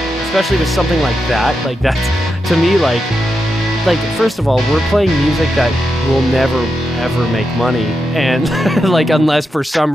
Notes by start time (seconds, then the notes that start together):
Already playing: B1 E3 G#3 B3 E4
0.18 E3 G#3 B3 E4
0.34 G#3 B3 E4
0.50 B1 B2 D#3 F#3 B3 D#4
0.99 F#3 B3 D#4
1.15 B2 D#3 F#3 B3 D#4
1.32 F#3 B3 D#4
1.64 muted distorted electric guitar stroke
1.81 B1
1.96 F#3 B3 D#4
2.11 F#2 D#3 F#3 B3 D#4
2.29 muted distorted electric guitar stroke
2.45 B2 D#3 F#3 B3 D#4
2.77 D#3 F#3 B3 D#4
2.93 F#3 B3 D#4
3.10 A1 A2 E3 A3 C#4 E4
3.59 A3 C#4 E4
3.75 A2 E3 A3 C#4 E4
3.92 A3 C#4 E4
4.25 muted distorted electric guitar stroke
4.41 A1
4.57 A3 C#4 E4
4.73 E2 E3 A3 C#4 E4
4.90 muted distorted electric guitar stroke
5.06 F#1 A2 E3 A3 C#4 E4
5.38 E1 E3 A3 C#4 E4
5.54 A3 C#4 E4
5.69 E1 E2 B2 E3